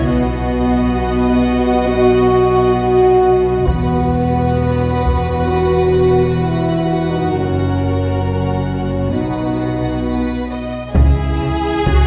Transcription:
0.03 B1 B2 B3 F#4 D#5 F#5
1.87 F#4
2.76 F#4
3.67 E1 E2 B3 F#4 B4 F#5, taiko
5.04 taiko
5.49 F#4
6.41 E4
7.09 D#4
7.30 F#1 F#2 C#4 A#4
8.23 C#4
9.12 B1 B2 D#4 F#4 B4 F#5
10.05 B4
10.50 D#5
10.93 C#2 C#3 E3 E4 G#4, taiko
11.40 C#2 C#3
11.85 C#2 C#3 F#4, taiko

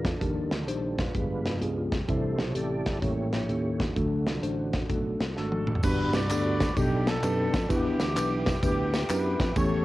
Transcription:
Already playing: E2 G#3 B3 D4 F4
0.05 D4 A4, kick, snare, closed hi-hat
0.21 D#2 D#3 F3 G3 D4 D#4 G4 A#4, kick, closed hi-hat
0.51 D2, snare, closed hi-hat
0.68 A#1 D4 D#4 G4 C5, closed hi-hat
0.98 D4 F4 B4, kick, snare, closed hi-hat
1.14 G1 G2 F3 G#3 B3 F4 G4 G#4, kick, closed hi-hat
1.45 F1, snare, closed hi-hat
1.61 C#2 B3 F4 G4 G#4, closed hi-hat
1.92 kick, snare, closed hi-hat
2.08 C2 C3 E3 A3 C4 D4 E4 G4 A4 C5, kick, closed hi-hat
2.39 B1, snare, closed hi-hat
2.51 C#5
2.55 A1 C4 E4 G4 A4 D5, closed hi-hat
2.86 G1, kick, snare, closed hi-hat
3.01 A1 A2 G3 A#3 C#4 E4 G4 A4 C#5, kick, closed hi-hat
3.33 A#1, snare, closed hi-hat
3.49 D#2 A#3 C#4 G4 A4, closed hi-hat
3.78 A3 D4 F#4, kick, snare, closed hi-hat
3.95 D2 D3 F#3 A3 D4 F#4 A4, kick, closed hi-hat
4.27 C2, snare, closed hi-hat
4.42 A1 A3 D4 F#4 C5, closed hi-hat
4.73 kick, snare, closed hi-hat
4.89 B1 F#3 A3 D4 F#4 A4, kick, closed hi-hat
5.20 C2, snare, closed hi-hat
5.36 G#1 A3 D4 F#4 A4, snare
5.52 high tom
5.67 mid tom
5.75 floor tom
5.83 G1 G2 G3 B3 D4 F#4 G4 B4 D5 F#5 B5, kick, crash, tambourine
6.13 C2 F#4 B4 D5, snare, ride, tambourine
6.29 D2 B3 D4 F#4 G4 A4, clap, ride, tambourine
6.60 kick, snare, ride, tambourine
6.77 B1 B2 B3 D4 D#4 G4 A4 D5 G5, kick, ride, tambourine
7.07 D4 D#4 A4, snare, ride, tambourine
7.23 F#2 B3 D4 D#4 G4 B4, clap, ride, tambourine
7.54 F2, kick, snare, ride, tambourine
7.69 E2 E3 B3 D4 E4 G4 B4 E5 D6, kick, ride, tambourine
8.00 D2, snare, ride, tambourine
8.16 B1 B3 D4 E4 G4 B4, clap, ride, tambourine
8.46 kick, snare, ride, tambourine
8.63 D2 B3 D4 E4 G4 B4, kick, ride, tambourine
8.94 snare, ride, tambourine
9.10 F#2 B3 D4 E4 G4 B4, clap, ride, tambourine
9.40 F2, kick, snare, ride, tambourine
9.56 E2 E3 A3 C#4 E4 G4 A4 C#5 C#6, kick, ride, tambourine

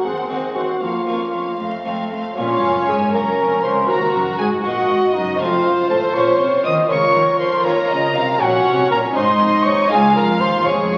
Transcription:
0.04 D#2 C4 G#4 F#5 C6
0.29 D#2 C4 D#4 F#4 F#5 C6
0.55 D#2 C4 F#4 F#5 C6
0.81 F2 A#3 F4 F5 C#6
1.06 F2 A#3 C#4 F4 F5 C#6
1.32 F2 A#3 F5 C#6
1.59 F2 A3 F5 C6
1.85 F2 A3 C4 F4 F5 C6
2.10 F2 A3 F5 C6
2.36 A#1 A#2 A#3 C#4 F4 C#5 F5
2.62 F#1 F#2
2.87 G#1 G#2 G#4 G#5
3.13 F#1 F#2 A#3 C#4 F#4 A#4 A#5
3.38 F1 F2
3.63 C#2 C5 C6
3.88 D#2 F#4 A#4 A#5
4.14 F#1 F#2
4.38 G#1 G#2 G#4 G#5
4.63 A#1 A#2 A#3 D#4 F#4 D#5 F#5
4.89 G#1 G#2
5.14 F#1 F#2 D#4 D#5
5.39 F1 F2 A3 C4 F4 C5 F5
5.64 F#1 F#2
5.89 A1 A2 A4 A5
6.14 A#1 A#2 A#3 C#4 F4 C#5 C#6
6.39 C2 C3
6.64 D#2 D#3 D#5 D#6
6.89 C#2 C#3 F4 A#4 C#5 C#6
7.14 D#2 D#3
7.39 F2 F3 C5 C6
7.64 D#2 D#3 A#3 C#4 F4 A#4 C#5 A#5
7.89 C#2 C#3 D#5
8.14 C2 C3 F5
8.39 A#1 A#2 C#4 F#4 C#5 F#5
8.65 C2 C3
8.90 A#1 A#2 A#4 A#5
9.15 G#1 G#2 G#3 D#4 G#4 C5 D#5 C6
9.40 F1 F2
9.65 D#2 C#5 C#6
9.90 C#2 G#3 F4 G#4 F5 G#5
10.15 F1 F2 A#4 A#5
10.40 D#2 C5 C6
10.66 F1 F2 G#3 F4 G#4 C#5 C#6
10.91 F#1 F#2

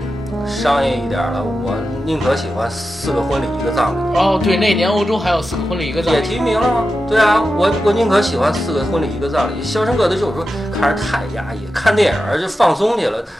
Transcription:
Already playing: G#3 A#3 E4
0.00 C2 C3
0.31 G#3
0.56 G#3 A#3 E4
0.83 G#1
1.09 G#1 C3
1.15 C4
1.43 A#3
1.65 G#1 G#3 A#3 E4
1.72 C4
2.20 F2 F3 G#3 D#4 G4, kick, cross-stick, closed hi-hat
2.48 closed hi-hat
2.76 closed hi-hat
3.03 C2 G#3 D#4 G4, kick, closed hi-hat
3.08 C#4
3.31 C2 C3, kick, cross-stick, closed hi-hat
3.36 D#4
3.59 G#3 D#4 G4, closed hi-hat
3.85 C2, closed hi-hat
3.91 F4
4.14 kick, cross-stick, closed hi-hat
4.18 D#4
4.40 F2 F3 A3 D#4 F#4, kick, closed hi-hat
4.46 F4
4.68 A3 D#4 F#4, closed hi-hat
4.97 cross-stick, closed hi-hat
5.24 C2, kick, closed hi-hat
5.51 C2 C3 A3 D#4 F#4, kick, closed hi-hat
5.80 closed hi-hat
6.06 C2 A3 D#4 F#4, cross-stick, closed hi-hat
6.12 F#4
6.34 kick, closed hi-hat
6.39 E4
6.61 A#1 A#3 C#4 G#4 C5, kick, cross-stick, closed hi-hat
6.67 F4
6.89 closed hi-hat
6.93 C#4
7.17 C#4 G#4 C5, closed hi-hat
7.22 D#4
7.44 F2, kick, closed hi-hat
7.49 D4
7.71 F2 F3 C#4 G#4 C5, kick, cross-stick, closed hi-hat
7.76 C#4
8.00 closed hi-hat
8.04 C4
8.27 F2, closed hi-hat
8.33 A#3
8.54 G#3 C4 F4, kick, cross-stick, closed hi-hat
8.59 G#3
8.82 D2 D3, kick, closed hi-hat
8.86 G3
9.10 closed hi-hat
9.38 G#3 C4 F4, cross-stick, closed hi-hat
9.64 G#2, kick, closed hi-hat
9.92 G1 G3 B3 F4 G#4, kick, closed hi-hat
10.19 closed hi-hat
10.46 B1, cross-stick, closed hi-hat
10.52 G3
10.74 G#3 A#3 D#4 G4, kick, closed hi-hat
11.02 C2 C3, kick, cross-stick, closed hi-hat
11.29 closed hi-hat
11.56 closed hi-hat
11.84 G2 A#3 D#4 G4, kick, closed hi-hat
12.12 G2, kick, cross-stick, closed hi-hat

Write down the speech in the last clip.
商业一点了，我宁可喜欢《四个婚礼一个葬礼哦，对，那年欧洲还有四个婚礼一个》，葬礼也。提名了吗？对啊，我我宁可喜欢《四个婚礼一个葬礼》，《肖申克的救赎》看着太压抑，看电影儿就放松去了，